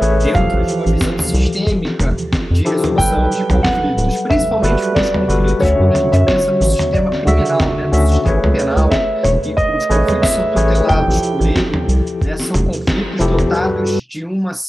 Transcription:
Already playing: tine electric piano G#4 B4 C#5, grand piano E5
0.00 analog synth bass A1, tine electric piano A3 G#4 B4 C#5, shaker
0.20 shaker
0.32 analog synth bass F1, tine electric piano E3 F3 G4, grand piano F5, kick, mid tom, shaker
0.37 tine electric piano A4
0.53 analog synth bass A1
0.68 shaker
0.86 analog synth bass A1, shaker
1.01 kick, snare, shaker
1.19 mid tom
1.34 analog synth bass C2, shaker
1.52 shaker
1.67 kick, shaker
1.85 snare
1.99 analog synth bass F1, mid tom, shaker
2.18 shaker
2.32 kick, snare, shaker
2.51 analog synth bass F2
2.64 tine electric piano F3 E4 G4 A4, shaker
2.84 mid tom, shaker
2.96 analog synth bass G1, tine electric piano F#3 G3 A4, grand piano G5, kick, shaker
3.01 tine electric piano B4
3.17 analog synth bass B1
3.32 shaker
3.50 analog synth bass B1, mid tom, shaker
3.63 grand piano F#5, kick, snare, shaker
3.97 analog synth bass D1, shaker
4.16 shaker
4.30 grand piano E5, kick, mid tom, shaker
4.62 analog synth bass G1, tine electric piano G3 F#4 A4 B4, shaker
4.82 shaker
4.95 grand piano D5, kick, snare, shaker
5.14 mid tom
5.28 analog synth bass G1, tine electric piano G3 F#4 A4 B4, shaker
5.48 shaker
5.60 analog synth bass D2, tine electric piano D3 C#4 F#4, grand piano C#5, kick, shaker
5.65 tine electric piano E5
5.80 analog synth bass F#2
5.95 mid tom, shaker
6.12 analog synth bass F#2, grand piano E5, shaker
6.27 grand piano C#5, kick, snare, shaker
6.61 analog synth bass A1, shaker
6.79 mid tom, shaker
6.93 grand piano D5, kick, shaker
7.12 snare
7.25 analog synth bass D2, tine electric piano C#3 D3 F#4 E5, shaker
7.46 shaker
7.60 kick, snare, mid tom, shaker
7.92 analog synth bass D2, tine electric piano D3 C#4 F#4 E5, shaker
8.11 shaker
8.23 analog synth bass A1, tine electric piano A3 G#4 B4, kick, shaker
8.28 tine electric piano C#5
8.44 analog synth bass C#2, mid tom
8.59 shaker
8.77 analog synth bass C#2, shaker
8.91 grand piano E5, kick, snare, shaker
9.24 analog synth bass E1, grand piano C#5, mid tom, shaker
9.43 shaker
9.57 grand piano D#5, kick, shaker
9.89 analog synth bass A1, tine electric piano A3 G#4 B4 C#5, shaker
10.09 mid tom, shaker
10.22 grand piano E5, kick, snare, shaker
10.55 analog synth bass A1, tine electric piano A3 G#4 B4 C#5, shaker
10.75 shaker
10.87 analog synth bass F1, tine electric piano F3 E4 G4, grand piano G5, kick, mid tom, shaker
10.92 tine electric piano A4
11.07 analog synth bass A1
11.23 shaker
11.40 analog synth bass A1, shaker
11.56 kick, snare, shaker
11.74 mid tom
11.88 analog synth bass C2, shaker
12.07 shaker
12.22 kick, shaker
12.40 snare
12.54 analog synth bass F1, mid tom, shaker
12.73 shaker
12.87 kick, snare, shaker
13.19 analog synth bass F1, tine electric piano F3 E4 G4 A4, shaker
13.39 mid tom, shaker
13.51 string machine G2 F#4 A4 B4, tine electric piano G3 F#4 A4, shaker
13.56 tine electric piano B4
13.87 shaker

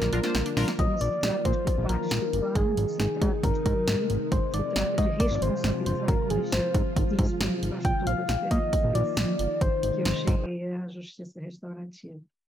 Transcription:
Already playing: string machine D3 F3 A#3 F4, soft synth lead A#4
0.02 analog synth bass A#1, synth pluck A#3, snare, closed hi-hat
0.13 analog synth bass A#1, synth pluck D3, analog polysynth D4 F4 A#4, closed hi-hat
0.23 synth pluck A#3, analog polysynth D4 F4 C5, snare, closed hi-hat
0.35 analog synth bass A#1, synth pluck D3, snare, closed hi-hat
0.46 synth pluck D4, closed hi-hat
0.57 analog synth bass A#1, synth pluck D3, analog polysynth D4 F4 A#4, snare, open hi-hat
0.68 synth pluck A#3, snare, closed hi-hat
0.79 analog synth bass A#1, string machine D#3 F3 A#3 F4, soft synth lead D#5, kick, closed hi-hat
1.01 analog synth bass A#1, soft synth lead D5, closed hi-hat
1.23 analog synth bass A#1, snare, closed hi-hat
1.45 analog synth bass A#2, soft synth lead C5, kick, closed hi-hat
1.67 kick, closed hi-hat
1.78 analog synth bass A#1
1.89 analog synth bass A#1, soft synth lead A#4, closed hi-hat
2.11 analog synth bass A#1, snare, closed hi-hat
2.33 analog synth bass G1, closed hi-hat
2.55 analog synth bass G#1, string machine C3 G#3 D#4, soft synth lead G#4, kick, closed hi-hat
2.77 analog synth bass G#1, closed hi-hat
3.00 analog synth bass G#1, soft synth lead G#4, snare, closed hi-hat
3.22 analog synth bass G#2, kick, closed hi-hat
3.43 analog synth bass G#1, soft synth lead A#4, kick, closed hi-hat
3.66 analog synth bass G#2, soft synth lead A#4, kick, closed hi-hat
3.88 analog synth bass G#1, snare, closed hi-hat
4.10 analog synth bass G#1, closed hi-hat
4.32 analog synth bass G#1, string machine F3 F4, soft synth lead C5, kick, closed hi-hat
4.54 analog synth bass G#1, soft synth lead D5, closed hi-hat
4.76 analog synth bass G#1, snare, closed hi-hat
4.98 analog synth bass G#2, soft synth lead D#5, kick, closed hi-hat
5.20 soft synth lead D5, kick, closed hi-hat
5.31 analog synth bass G#1
5.35 soft synth lead D5
5.42 analog synth bass G#1, soft synth lead C5, closed hi-hat
5.64 analog synth bass G#1, snare, closed hi-hat
5.86 analog synth bass G1, soft synth lead C5, closed hi-hat
6.08 analog synth bass G#1, soft synth lead A#4, kick, closed hi-hat
6.30 analog synth bass G#1, soft synth lead G#4, closed hi-hat
6.52 analog synth bass G#1, soft synth lead C5, snare, closed hi-hat
6.75 analog synth bass G#2, kick, closed hi-hat
6.96 analog synth bass G#1, kick, closed hi-hat
7.19 analog synth bass G#2, kick, closed hi-hat
7.41 analog synth bass G#1, snare, closed hi-hat
7.63 analog synth bass G#1, closed hi-hat
7.85 analog synth bass A#1, string machine D#3 A#3, soft synth lead G5, kick, closed hi-hat
8.07 analog synth bass A#1, soft synth lead F5, closed hi-hat
8.29 analog synth bass A#1, snare, closed hi-hat
8.51 analog synth bass A#2, soft synth lead D#5, kick, closed hi-hat
8.73 kick, closed hi-hat
8.84 analog synth bass A#1
8.95 analog synth bass A#1, soft synth lead D5, closed hi-hat
9.17 analog synth bass A#1, snare, closed hi-hat
9.39 analog synth bass G1, closed hi-hat
9.61 analog synth bass G#1, string machine C3 G#3 D#4, soft synth lead C5, kick, closed hi-hat
9.83 analog synth bass G#1, closed hi-hat
10.05 analog synth bass G#1, soft synth lead C5, snare, closed hi-hat
10.27 analog synth bass G#2, kick, closed hi-hat

